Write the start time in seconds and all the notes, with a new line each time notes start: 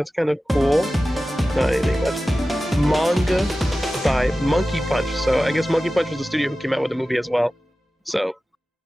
0.50 D3 G3 C4 A4 C5 C6, kick, snare, closed hi-hat, riser, shaker
0.60 G1 C4 D4 D5, closed hi-hat, high conga, shaker
0.72 G1 G3 D4 D5, open hi-hat
0.83 G1 A4 C5 C6, closed hi-hat, shaker
0.94 D4 D5, kick, snare, closed hi-hat, shaker
1.05 G1 C4 G4 A4 A5, closed hi-hat, high conga, shaker
1.16 G1 C4 D4 C5 D5, open hi-hat
1.28 G1 D4 D5, closed hi-hat, shaker
1.39 E3 A3 D4 D5, kick, snare, closed hi-hat, shaker
1.50 A1 C4 A4 A5, closed hi-hat, shaker
1.61 A1 A3 E4 E5, kick, open hi-hat
1.72 G1 E4 E5, closed hi-hat, shaker
1.83 E4 A4 C5 E5 C6, kick, snare, closed hi-hat, shaker
1.94 A1 E4 A4 E5, closed hi-hat, shaker
2.05 A1 E4 E5, open hi-hat
2.16 A1 E4 E5, closed hi-hat, shaker
2.28 F3 A3 D4 F4 D5 D6, kick, snare, closed hi-hat, shaker
2.39 D2 D4 D5, closed hi-hat, high conga, shaker
2.50 D2 A3 D4 F4 D5 F5, snare, open hi-hat
2.61 D2 F4 D5 D6, closed hi-hat, shaker
2.72 D4 F4 D5, kick, snare, closed hi-hat, shaker
2.82 D2 D4 A4 B4 B5, closed hi-hat, high conga, shaker
2.94 D2 D4 D5 F5, snare, open hi-hat
3.05 D2 D4 D5, closed hi-hat, shaker
3.16 G3 C4 D4 D5, kick, snare, closed hi-hat, shaker
3.27 C2 C4 G4 B4 B5, snare, closed hi-hat, shaker
3.39 C2 G3 G4 G5, kick, snare, open hi-hat
3.50 G1 G4 G5, snare, closed hi-hat, shaker
3.61 E4 B4 D5 D6, kick, snare, closed hi-hat, shaker
3.72 C2 G4 G5, snare, closed hi-hat, shaker
3.83 C2 G4 E5 G5, snare, open hi-hat
3.94 C2 G4 G5, snare, closed hi-hat, shaker
4.05 A1 A2 E3 A3 C4 A4 C5 E5 C6, kick, clap, impact